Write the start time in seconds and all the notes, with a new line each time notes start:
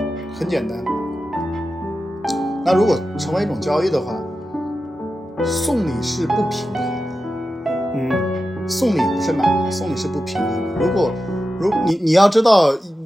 Already playing: D2 D5
0.43 F#3
0.86 A3 D4 B5
1.33 E2 A5
1.82 G3
2.24 A3 C#4 G5
2.68 F#2 F#5
3.15 D3
3.62 F#3
4.08 A3
4.54 D4
4.99 A3
5.37 E2 B4
5.86 B2
6.30 G#3 G#5
6.75 B3 F#5
7.23 E4
7.66 B3 E5
8.10 F#2 C#5
8.56 F#3
8.99 A3 C#4 A5
9.43 F#2 G#5
9.92 F#3
10.35 A#3 E4 F#5
10.76 B1
10.80 B4
11.28 F#3
11.72 B3 D4 G#5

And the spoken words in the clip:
很简单。那如果成为一种交易的话，送礼是不平衡的。嗯，送礼不是买卖，送礼是不平衡的。如果如你你要知道，